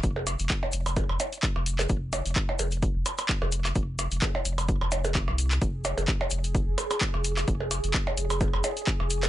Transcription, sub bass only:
X:1
M:4/4
L:1/16
Q:"Swing 16ths" 1/4=129
K:Fm
V:1 name="Sub bass" clef=bass
F,,,3 F,,, z2 F,,,3 F,,, z3 F,,,3 | F,,,3 F,,, z2 F,,,3 F,,, z3 F,,,3 | F,,,3 F,,, z2 F,,,3 F,,,4 C,,3 | F,,,3 F,,, z2 F,,,3 F,,, z3 F,,,3 |
F,,,3 F,,, z2 F,,,3 F,,, z3 F,,,3 |]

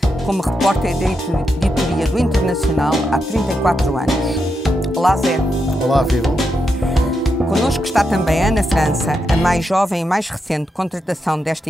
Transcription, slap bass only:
X:1
M:4/4
L:1/16
Q:1/4=104
K:Gm
V:1 name="Slap bass" clef=bass
F,,,2 z B,,, z F,,,2 F,,, z F,,, z F,,,2 E,, z E,, | C,, z2 D,,2 E,, z C,,2 C,, F,,, z B,,,2 F,, z | G,,,2 z C,, z G,,,2 G,,, z G,,, z G,,,2 F,,, z F,,, | D,, z2 =E,,2 F,,, z D,,2 D,, G,,, z C,,2 G,, z |
F,,,2 z12 z2 |]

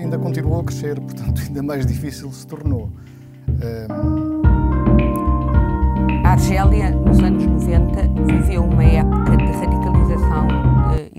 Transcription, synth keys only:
X:1
M:4/4
L:1/16
Q:"Swing 16ths" 1/4=109
K:Cm
V:1 name="Synth keys"
[C,G,B,DFG]16- | [C,G,B,DFG]12- [C,G,B,DFG]2 z2 | [G,B,DEF]3 [G,B,DEF]2 [G,B,DEF]3 [G,B,DEF]2 z [G,B,DEB] z2 [G,B,DEF]2 | [G,B,DEF]3 [G,B,DEF]2 [G,B,DEF]3 [G,B,DEF]2 z [G,B,DEB] z2 [G,B,DEF]2 |
[G,B,DFG]3 [G,B,DFG]2 [G,B,DFG]3 [G,B,DFG]2 z [G,B,DFc] z2 [G,B,DFG]2 |]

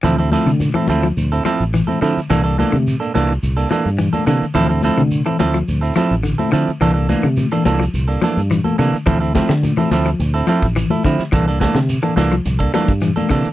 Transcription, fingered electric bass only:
X:1
M:4/4
L:1/16
Q:1/4=106
K:Dm
V:1 name="Fingered electric bass" clef=bass
D,,3 D,2 z D,,2 D,,2 z A,,,2 z D, z | C,,3 C,2 z C,,2 C,,2 z G,,2 z C, z | D,,3 D,2 z D,,2 D,,2 z A,,,2 z D, z | C,,3 C,2 z C,,2 C,,2 z G,,2 z C, z |
D,,3 D,2 z D,,2 D,,2 z A,,,2 z D, z | C,,3 C,2 z C,,2 C,,2 z G,,2 z C, z |]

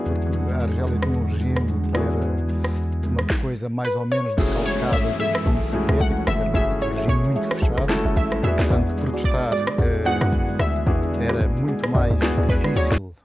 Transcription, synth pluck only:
X:1
M:4/4
L:1/8
Q:"Swing 16ths" 1/4=111
K:F#m
V:1 name="Synth pluck"
z8 | z6 B c- | c c e e2 z f e | e c c2 z2 e e- |
e2 d d2 f2 e- | e2 z4 B c |]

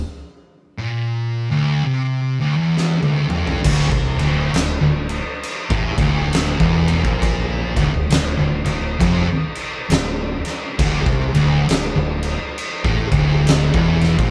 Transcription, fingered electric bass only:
X:1
M:4/4
L:1/16
Q:"Swing" 1/4=67
K:Dm
V:1 name="Fingered electric bass" clef=bass
z16 | D,,, C,, D,,,2 D,,, D,,,2 z2 A,,, D,,,3 E,,,2 B,,,- | B,,,2 D,,, D,,, D,,, D,,, D,,,2 F,,, z3 D,,,2 z2 | D,,, C,, D,,,2 D,,, D,,,2 z2 A,,, D,,,3 E,,,2 B,,, |]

